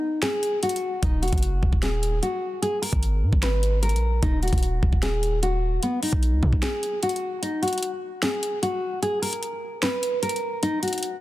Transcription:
Already playing: D#4
0.22 G#4, snare, closed hi-hat
0.43 closed hi-hat
0.63 F#4, closed hi-hat
0.69 closed hi-hat
0.76 closed hi-hat
1.02 D#1 D#4, kick, closed hi-hat
1.22 E1 F#4, closed hi-hat
1.28 closed hi-hat
1.33 F#1, kick, closed hi-hat
1.38 closed hi-hat
1.43 closed hi-hat
1.63 D#1, kick
1.73 D#1, kick
1.83 G#4, snare, closed hi-hat
2.03 closed hi-hat
2.23 F#4, closed hi-hat
2.62 G#4, closed hi-hat
2.82 A#4, closed hi-hat, open hi-hat
2.93 G#1, kick, closed hi-hat
3.03 closed hi-hat
3.23 G#2
3.33 G#1, kick
3.43 B4, snare, closed hi-hat
3.63 closed hi-hat
3.83 A#4, closed hi-hat
3.89 A#1, closed hi-hat
3.96 closed hi-hat
4.23 D#1 D#4, kick, closed hi-hat
4.43 F#4, closed hi-hat
4.48 closed hi-hat
4.53 D#1, kick, closed hi-hat
4.58 closed hi-hat
4.63 closed hi-hat
4.83 D#1, kick
4.93 D#1, kick
5.03 G#4, snare, closed hi-hat
5.23 closed hi-hat
5.43 F#4, closed hi-hat
5.83 B3, closed hi-hat
6.03 D#4, closed hi-hat, open hi-hat
6.13 B1, kick, closed hi-hat
6.23 closed hi-hat
6.33 C#2
6.43 B2, kick
6.53 B1, kick
6.62 G#4, snare, closed hi-hat
6.83 closed hi-hat
7.03 F#4, closed hi-hat
7.09 closed hi-hat
7.16 closed hi-hat
7.42 D#4, closed hi-hat
7.62 F#4, closed hi-hat
7.68 closed hi-hat
7.73 closed hi-hat
7.78 closed hi-hat
7.83 closed hi-hat
8.23 G#4, snare, closed hi-hat
8.43 closed hi-hat
8.63 F#4, closed hi-hat
9.02 G#4, closed hi-hat
9.22 A#4, closed hi-hat, open hi-hat
9.33 closed hi-hat
9.43 closed hi-hat
9.83 B4, snare, closed hi-hat
10.03 closed hi-hat
10.23 A#4, closed hi-hat
10.29 closed hi-hat
10.36 closed hi-hat
10.63 D#4, closed hi-hat
10.83 F#4, closed hi-hat
10.88 closed hi-hat
10.93 closed hi-hat
10.98 closed hi-hat
11.03 closed hi-hat

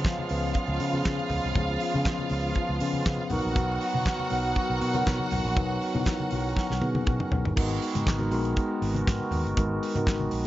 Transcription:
Already playing: C#3 F3 G#3 B3 C#4 F4 G#4 F5
0.04 kick, snare, clap, closed hi-hat
0.19 high conga
0.29 C#2 F3 B3 C#4 B4, open hi-hat
0.54 kick, closed hi-hat, muted conga
0.68 C#2
0.80 C#3, open hi-hat
0.93 F3 B3 C#4 G#4, high conga
1.05 C#3, kick, snare, clap, closed hi-hat
1.18 high conga
1.29 C#2, open hi-hat, muted conga, low conga
1.44 C2
1.55 C#2 F3 B3 C#4 G#4, kick, closed hi-hat, low conga
1.80 open hi-hat, muted conga
1.94 C#3 F3 B3 C#4 G#4, high conga
2.05 kick, snare, clap, closed hi-hat, muted conga, high conga
2.19 high conga
2.29 C#2, open hi-hat, muted conga
2.55 kick, closed hi-hat, muted conga
2.69 C#2
2.80 C#3 F3 B3 C#4 G#4, open hi-hat
2.93 high conga
3.06 C#3, kick, snare, clap, closed hi-hat
3.18 high conga
3.30 B1 D#3 F#3 B3 D#4 F#4 A#4 F#5, open hi-hat, muted conga, low conga
3.45 A#1
3.55 B1, kick, closed hi-hat, muted conga, low conga
3.80 open hi-hat, muted conga
3.94 B2, high conga
4.05 kick, snare, clap, closed hi-hat, muted conga, high conga
4.20 high conga
4.30 B1 F#3 B3 D#4 A#4, open hi-hat
4.55 kick, closed hi-hat
4.70 B1
4.81 B2, open hi-hat, muted conga
4.94 F#3 B3 D#4 A#4, high conga
5.07 B2, kick, snare, clap, closed hi-hat
5.20 high conga
5.31 B1 C#4, open hi-hat, low conga
5.45 A#1
5.55 B1 F#3 B3 D#4 B4, kick, closed hi-hat, muted conga, low conga
5.82 open hi-hat, muted conga
5.94 B2 F#3 B3 D#4 E4, high conga
6.02 F#4, closed hi-hat
6.06 kick, snare, clap
6.20 high conga
6.31 B1, open hi-hat
6.57 kick, snare
6.70 B1, snare
6.81 B2 F#3 B3 D#4 G#4 B4, high tom
6.95 high tom, high conga
7.06 B2 F#5, kick, mid tom, muted conga
7.19 mid tom, high conga
7.32 B1, floor tom, muted conga, low conga
7.45 G1, floor tom
7.56 G#1 D#3 G#3 B3 D#4 F#4 A#4, kick, crash, muted conga, low conga
7.82 open hi-hat
7.95 G#2, closed hi-hat, high conga
8.06 G#1, kick, snare, clap, closed hi-hat, muted conga, high conga
8.19 G#3 B3 D#4 F#4 A#4, high conga
8.31 A#1 G#3 B3 D#4 F#4 A#4, open hi-hat, muted conga
8.45 closed hi-hat
8.56 kick, closed hi-hat, muted conga
8.82 G#1, open hi-hat
8.94 closed hi-hat, high conga
9.07 G#2, kick, snare, clap, closed hi-hat
9.20 high conga
9.31 D#2, open hi-hat, low conga
9.45 G1, closed hi-hat
9.56 G#1 G#3 B3 D#4 F#4 A#4, kick, closed hi-hat, low conga
9.83 open hi-hat
9.95 G#2 G#3 B3 D#4 F#4 A#4, closed hi-hat, high conga
10.07 G#1, kick, snare, clap, closed hi-hat
10.20 high conga
10.31 A#1, open hi-hat, muted conga

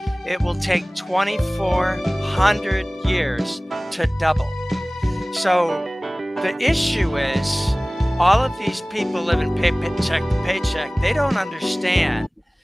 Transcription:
Already playing: E3 G3 D4 G4 G5
0.07 kick, closed hi-hat
0.40 G1 E3 G3 D4, kick, closed hi-hat
0.74 snare, closed hi-hat
0.82 D4 D5
0.90 E4 E5
0.99 F#4 F#5
1.06 G4 G5, open hi-hat
1.14 A4 A5
1.22 B4 B5
1.29 C5 D5 C6
1.38 A1 E4 C5 D5 D6, kick, closed hi-hat
1.72 G3 B3 D4 F#4 D5, kick, closed hi-hat
2.05 G1 G4 E5, snare, closed hi-hat
2.38 C2 D4 B4, kick, closed hi-hat
2.56 snare
2.71 kick, closed hi-hat
3.04 B1 A2 E3 G3 B3 D4 E4, kick, closed hi-hat
3.37 A2 E3 G3 E4, snare, closed hi-hat
3.70 A2 E3 G3 E4, open hi-hat
4.03 G1 B4 B5, kick, closed hi-hat
4.36 kick, closed hi-hat
4.69 E1, snare, closed hi-hat
5.02 A1 G3 D4 F#4, kick, closed hi-hat
5.20 snare
5.36 B4 E5
5.69 B2 D3 G3 D4 A4 D5
5.86 F#4 B4
6.02 B2 D3 G3 D4 E4 A4
6.19 D4 G4
6.35 B2 D3 G3 D4
6.67 A1 A2 E3 G3 B3 D4 E4 A4 A5, kick, crash
7.01 kick, closed hi-hat
7.33 G1, snare, closed hi-hat
7.67 C2, kick, closed hi-hat
8.00 B1, kick, closed hi-hat
8.34 A1, kick, closed hi-hat
8.67 snare, closed hi-hat
8.98 G3 B3 D4 F#4, open hi-hat
9.32 G1 E3 G3 B3 D4 F#4 G4 B4 B5, kick, closed hi-hat
9.65 kick, closed hi-hat
9.97 E1, snare, closed hi-hat
10.31 A1, kick, closed hi-hat
10.63 kick, closed hi-hat
10.97 G1, kick, closed hi-hat
11.31 snare, closed hi-hat
11.62 G3 B3 D4 F#4, open hi-hat
11.95 A1 E3 G3 A3 B3 D4 E4 A4 A5, kick, closed hi-hat

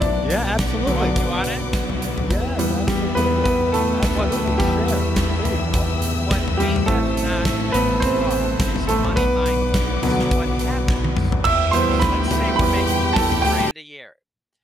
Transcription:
0.00 B1 D4 B4 D5 F#5 D6, kick, closed hi-hat
0.30 closed hi-hat
0.59 kick, snare, closed hi-hat
0.87 B1 D3 F#3 B3, closed hi-hat
1.16 B1, kick, closed hi-hat
1.44 closed hi-hat
1.73 kick, snare, closed hi-hat
1.90 floor tom
2.02 closed hi-hat
2.18 floor tom
2.30 E2 E5 G5 E6, kick, closed hi-hat
2.58 E3 G3 B3, closed hi-hat
2.87 G3 G4, kick, snare, closed hi-hat
3.15 E2 B3 B4, closed hi-hat
3.44 E2 B3 B4, kick, closed hi-hat
3.72 A3 A4, closed hi-hat
4.03 D2, kick, snare, closed hi-hat
4.19 floor tom
4.31 D2, closed hi-hat
4.48 floor tom
4.58 E2 E3 G3 B3 G4, kick, closed hi-hat
4.88 closed hi-hat
5.16 kick, snare, closed hi-hat
5.45 E2, closed hi-hat, floor tom
5.74 E2, kick, closed hi-hat
6.02 closed hi-hat
6.31 kick, snare, closed hi-hat
6.48 floor tom
6.57 G3 G4, closed hi-hat
6.76 floor tom
6.86 A1 E3 A3 C4 A4 C5 A5, kick, closed hi-hat
7.17 closed hi-hat
7.45 kick, snare, closed hi-hat
7.72 A1 B3 B4, closed hi-hat
8.00 A1 C4 C5, kick, closed hi-hat
8.31 closed hi-hat
8.59 G1, kick, snare, closed hi-hat
8.76 floor tom
8.87 A1 A3 A4, closed hi-hat
9.05 floor tom
9.16 B1 B3 B4 D5 F#5 D6, kick, closed hi-hat
9.46 closed hi-hat
9.74 kick, snare, closed hi-hat
10.02 B1 D3 F#3 B3, closed hi-hat, floor tom
10.19 snare
10.31 B1, kick, closed hi-hat
10.59 closed hi-hat
10.88 kick, snare
11.04 high tom
11.17 mid tom
11.32 floor tom
11.44 E2 G4 E5 G5 E6, kick, crash
11.71 E3 G3 B3 C5 C6, hi-hat pedal, open hi-hat
11.89 D2
12.00 B4 B5, kick, snare, hi-hat pedal, open hi-hat
12.31 D2, floor tom, hi-hat pedal, open hi-hat
12.56 E2 E3 G3 B3 B4 B5, kick, hi-hat pedal, open hi-hat
12.87 hi-hat pedal, open hi-hat
13.13 E2 A5, kick, snare, hi-hat pedal, open hi-hat
13.17 A4
13.32 floor tom
13.42 D2 G5, hi-hat pedal, open hi-hat
13.46 G4
13.60 floor tom

